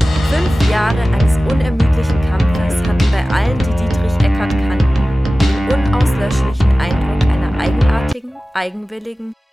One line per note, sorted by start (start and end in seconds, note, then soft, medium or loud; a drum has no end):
0.01 0.57 D#2 medium
0.01 kick loud
0.01 floor tom medium
0.01 crash medium
0.16 floor tom medium
0.46 floor tom medium
0.60 1.20 A#1 medium
0.60 kick loud
0.60 snare medium
0.90 floor tom medium
1.05 mid tom medium
1.20 1.48 D#2 medium
1.20 kick medium
1.20 floor tom medium
1.50 1.65 D#2 medium
1.50 floor tom medium
1.80 2.37 D#2 medium
1.80 kick loud
1.80 mid tom medium
2.10 floor tom medium
2.40 2.68 F2 loud
2.40 kick loud
2.40 floor tom medium
2.55 floor tom medium
2.70 2.98 F2 medium
2.85 floor tom medium
3.00 3.56 C2 medium
3.00 kick loud
3.00 snare medium
3.30 floor tom medium
3.45 mid tom medium
3.60 4.17 F2 medium
3.60 kick loud
3.60 floor tom medium
3.91 floor tom medium
4.20 4.77 G2 medium
4.20 kick loud
4.20 mid tom medium
4.50 floor tom medium
4.80 5.37 C2 medium
4.80 kick loud
4.80 floor tom medium
4.96 floor tom medium
5.25 floor tom medium
5.40 6.02 G2 medium
5.40 kick loud
5.40 snare medium
5.71 floor tom medium
5.86 mid tom medium
6.00 6.28 C2 medium
6.00 kick loud
6.00 floor tom medium
6.31 6.45 C2 medium
6.31 floor tom medium
6.60 6.88 C2 medium
6.60 kick loud
6.60 mid tom medium
6.91 7.47 G1 medium
6.91 floor tom medium
7.21 kick loud
7.21 floor tom medium
7.51 7.79 G1 medium
7.66 floor tom medium
7.81 8.13 D2 loud
7.81 kick loud